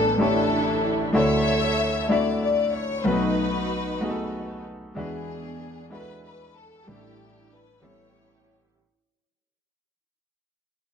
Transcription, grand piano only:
0.00 1.10 A1 medium
0.00 1.11 A2 medium
0.00 1.17 G3 medium
0.00 0.18 A3 medium
0.00 0.19 D4 medium
0.00 0.19 E4 medium
0.00 1.16 B4 medium
0.18 0.81 A3 medium
0.18 0.81 D4 soft
0.18 0.82 E4 soft
0.18 0.82 G4 medium
0.18 0.82 C#5 medium
1.13 3.02 D2 medium
1.13 3.01 D3 medium
1.13 1.76 A3 medium
1.13 1.76 D4 medium
1.13 1.77 E4 medium
1.13 1.77 F#4 medium
1.13 1.78 C#5 medium
2.08 2.72 A3 medium
2.08 2.72 D4 medium
2.08 2.73 E4 medium
2.08 2.73 F#4 medium
2.08 2.74 E5 medium
3.04 4.92 B1 medium
3.04 4.92 B2 medium
3.04 3.67 A3 medium
3.04 3.68 B3 medium
3.04 3.12 C#4 medium
3.04 3.69 F#4 medium
3.04 3.69 B4 medium
3.12 3.71 D#4 medium
4.00 4.63 A3 medium
4.00 4.63 B3 medium
4.00 4.64 D#4 medium
4.00 4.64 F#4 medium
4.00 4.09 G#4 medium
4.10 4.68 A4 medium
4.95 6.83 E2 medium
4.95 6.83 E3 medium
4.95 5.58 G#3 medium
4.95 5.58 D4 medium
4.95 5.59 E4 medium
4.95 5.59 F#4 medium
4.95 5.60 B4 medium
5.90 6.53 G#3 medium
5.90 6.54 D4 medium
5.90 6.54 E4 medium
5.90 6.54 F#4 medium
5.90 5.99 A4 medium
6.00 6.58 B4 medium
6.86 7.79 A1 medium
6.86 7.78 A2 medium
6.86 7.49 G3 medium
6.86 7.49 A3 medium
6.86 7.50 D4 medium
6.86 7.50 E4 medium
6.86 6.95 G4 medium
6.96 7.54 A4 medium
7.81 8.74 A1 medium
7.81 8.74 A2 medium
7.81 8.44 G3 medium
7.81 8.44 B3 medium
7.81 8.45 C#4 medium
7.81 8.45 E4 medium
7.81 8.45 A4 medium

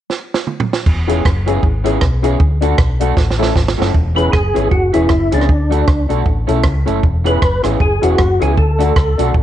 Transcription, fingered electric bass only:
0.86 1.19 E1 loud
1.26 1.58 F#1 medium
1.63 1.96 G#1 medium
2.02 2.35 B1 medium
2.40 2.73 D2 loud
2.78 3.11 B1 medium
3.17 3.50 A1 medium
3.56 3.75 G#1 medium
3.79 3.93 F#1 medium
3.95 4.27 E1 loud
4.34 4.52 F#1 medium
4.56 4.69 G#1 medium
4.72 4.91 F#1 medium
4.95 5.08 E1 medium
5.10 5.29 F#1 medium
5.33 5.47 C#2 medium
5.49 5.82 D2 medium
5.88 6.07 C#2 medium
6.10 6.23 B1 medium
6.26 6.45 A1 medium
6.49 6.65 B1 medium
6.65 6.84 C#2 medium
6.88 7.01 F#1 medium
7.03 7.36 E1 loud
7.43 7.61 F#1 medium
7.64 7.78 G#1 medium
7.80 7.99 F#1 medium
8.02 8.16 E1 medium
8.19 8.38 F#1 medium
8.41 8.55 C#2 medium
8.58 8.90 D2 loud
8.96 9.15 C#2 loud
9.19 9.32 B1 medium
9.35 9.43 A1 loud

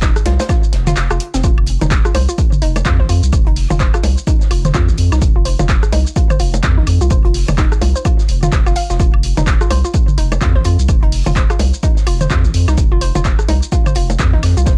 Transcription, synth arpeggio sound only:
0.02 0.07 D#4 medium
0.26 0.31 F4 medium
0.40 0.43 C5 medium
0.49 0.55 F4 medium
0.87 0.92 F4 loud
1.11 1.16 F4 medium
1.34 1.38 C4 medium
1.44 1.49 F4 medium
1.81 1.85 D#4 medium
2.05 2.09 F4 medium
2.15 2.20 C5 medium
2.29 2.32 F4 medium
2.62 2.67 D#4 medium
2.86 2.91 F4 medium
3.00 3.03 C5 medium
3.09 3.14 F4 medium
3.47 3.50 D#4 medium
3.70 3.74 F4 medium
3.80 3.85 C5 medium
3.94 3.98 F4 medium
4.27 4.33 D#4 medium
4.51 4.56 F4 medium
4.65 4.69 C5 medium
4.74 4.80 F4 medium
5.12 5.16 D#4 medium
5.36 5.39 F4 medium
5.45 5.51 C5 medium
5.59 5.63 F4 medium
5.93 5.98 D#4 medium
6.16 6.22 F4 medium
6.30 6.34 C5 medium
6.40 6.45 F4 medium
6.78 6.81 D#4 medium
7.01 7.05 F4 medium
7.11 7.16 C5 medium
7.25 7.28 F4 medium
7.58 7.63 D#4 medium
7.81 7.87 F4 medium
7.96 7.99 C5 medium
8.05 8.11 F4 medium
8.43 8.48 F4 loud
8.66 8.70 F4 loud
8.76 8.81 F5 medium
8.90 8.94 F4 medium
9.00 9.05 F4 medium
9.37 9.41 D#4 medium
9.61 9.65 F4 medium
9.70 9.76 C5 medium
9.85 9.88 F4 medium
10.18 10.23 D#4 medium
10.41 10.47 F4 medium
10.55 10.59 C5 medium
10.65 10.70 F4 medium
11.03 11.06 D#4 medium
11.26 11.30 F4 medium
11.36 11.41 C5 medium
11.50 11.54 F4 medium
11.83 11.88 D#4 medium
12.07 12.12 F4 medium
12.21 12.24 C5 medium
12.30 12.36 F4 medium
12.68 12.72 D#4 medium
12.92 12.95 F4 medium
13.01 13.07 C5 medium
13.15 13.19 F4 medium
13.48 13.54 D#4 medium
13.72 13.77 F4 medium
13.86 13.90 C5 medium
13.96 14.01 F4 medium
14.33 14.37 D#4 medium
14.57 14.61 F4 medium
14.67 14.72 C5 medium

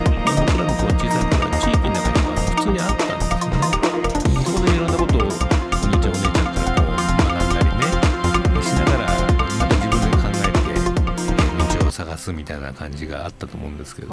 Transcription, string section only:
0.00 5.72 A#3 medium
0.00 4.25 D#4 medium
0.00 4.25 D#5 medium
0.00 5.56 A#5 medium
4.25 11.90 C4 medium
4.44 11.64 F4 medium
4.44 11.90 F5 medium
5.31 11.90 C6 medium
10.97 11.90 A#3 medium
11.25 11.90 D#5 medium
11.39 11.90 D#4 medium
11.62 11.90 A#5 medium

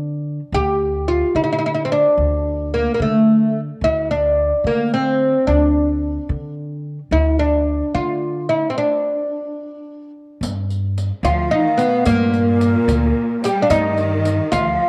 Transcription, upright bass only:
0.00 0.39 D3 loud
0.52 1.21 D2 medium
1.35 2.03 D3 medium
2.18 2.86 D2 medium
3.00 3.68 D3 medium
3.81 4.50 D2 medium
4.64 5.33 D3 medium
5.47 6.16 D2 medium
6.29 6.98 D3 medium
7.11 7.80 D2 loud
7.95 8.63 D3 medium
10.41 11.09 G2 medium
11.23 11.46 D2 loud
12.06 12.74 G2 loud
12.88 13.11 D2 loud
13.70 14.38 G2 medium
14.52 14.75 D2 loud

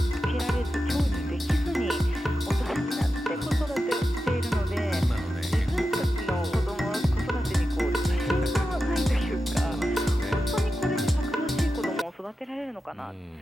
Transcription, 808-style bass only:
0.00 0.18 D2 medium
0.24 0.42 D2 medium
0.49 2.07 D2 loud
2.25 2.44 D2 medium
4.27 4.45 F2 medium
4.52 5.73 F2 loud
6.28 6.47 F2 medium
7.04 7.23 F2 medium
7.30 7.48 C2 medium
7.55 8.25 A#1 medium
8.30 8.49 A#1 medium
8.56 10.14 A#1 loud
10.32 10.51 A#1 medium

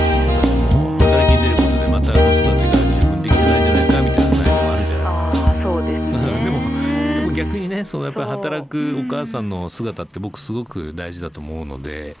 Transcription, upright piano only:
0.00 0.68 D#3 medium
0.00 0.77 A#3 medium
0.00 0.77 D#4 medium
0.00 0.77 G4 medium
0.00 0.77 A#4 medium
0.00 0.77 D#5 loud
1.00 1.92 A#3 loud
1.00 1.92 D#4 medium
1.00 1.92 G4 medium
1.00 1.92 A#4 medium
1.00 1.92 D#5 loud
2.14 2.98 D#3 medium
2.14 3.07 A#3 medium
2.14 3.07 D#4 medium
2.14 3.07 G4 medium
2.14 3.07 A#4 medium
2.14 3.07 D#5 loud
3.30 4.22 A#3 loud
3.30 4.22 D#4 medium
3.30 3.37 F#4 medium
3.30 4.22 A#4 medium
3.30 4.22 D#5 loud
3.37 4.26 G4 medium
4.44 8.23 D#2 medium
4.44 8.22 D#4 medium
4.44 8.22 G4 medium
4.44 8.23 A#4 medium
4.48 8.24 D#5 medium

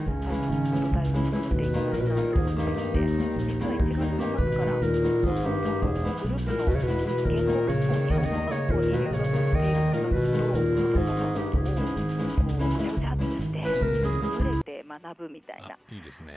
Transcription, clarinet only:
0.07 1.32 C#4 medium
1.45 1.51 C#5 soft
1.49 1.93 B4 medium
1.92 2.02 A#4 medium
2.00 2.08 B4 medium
2.07 2.35 A#4 medium
2.33 2.48 G#4 medium
2.48 2.57 G#4 soft
2.56 2.94 G4 medium
2.95 3.62 D#4 medium
3.61 3.79 E4 medium
3.78 3.92 D#4 medium
3.93 4.06 D#4 medium
4.06 4.20 D#4 medium
4.19 4.36 G4 medium
4.37 4.84 B4 medium
4.82 5.26 A#4 medium
5.24 5.46 G#4 medium
5.45 5.83 G4 medium
5.82 6.18 G#4 medium
6.47 6.69 A#4 medium
6.67 6.77 B4 medium
6.75 6.84 C#5 medium
6.83 7.05 B4 medium
7.06 7.26 B4 medium
7.25 7.70 A#4 medium
7.68 8.12 C#5 medium
8.11 8.19 D#5 medium
8.18 8.26 C#5 medium
8.25 8.53 D#5 loud
8.51 8.72 C#5 medium
8.71 8.95 A#4 medium
8.94 9.08 B4 medium
9.06 9.15 D#5 medium
9.13 9.56 C#5 medium
9.55 9.95 D#5 loud
9.93 10.11 A#4 medium
10.12 10.56 B4 medium
10.54 10.98 A#4 medium
10.97 11.39 G#4 loud
11.38 11.55 G4 medium
11.56 12.75 G#4 medium
13.64 13.84 B4 loud
13.83 14.03 A#4 medium
14.05 14.21 G#4 medium
14.23 14.43 G#4 medium
14.42 14.62 E4 medium

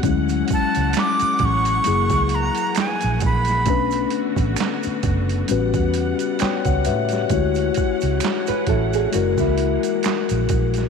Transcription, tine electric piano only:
0.03 1.81 F#3 medium
0.03 1.83 G#3 medium
0.03 1.82 C#4 medium
0.03 1.83 E4 medium
1.84 3.63 F#3 medium
1.84 3.64 A#3 medium
1.84 3.64 E4 medium
1.84 3.65 G#4 medium
3.66 5.45 A3 medium
3.66 5.45 C#4 medium
3.66 5.46 D4 medium
3.70 5.47 B4 medium
5.48 7.26 G3 medium
5.48 7.27 C#4 medium
5.48 6.39 F#4 medium
5.48 6.39 B4 medium
6.41 6.65 C#5 medium
6.41 6.65 G5 medium
6.66 6.85 C#5 medium
6.66 6.85 F#5 medium
6.86 7.11 B4 medium
6.86 7.10 E5 medium
7.12 7.55 G4 soft
7.12 7.33 C#5 medium
7.30 9.09 G#3 medium
7.30 9.09 E4 medium
7.30 9.10 F#4 medium
7.30 9.11 C#5 medium
9.12 10.89 G#3 medium
9.12 10.89 E4 medium
9.12 10.89 F#4 medium
9.12 10.89 A#4 medium

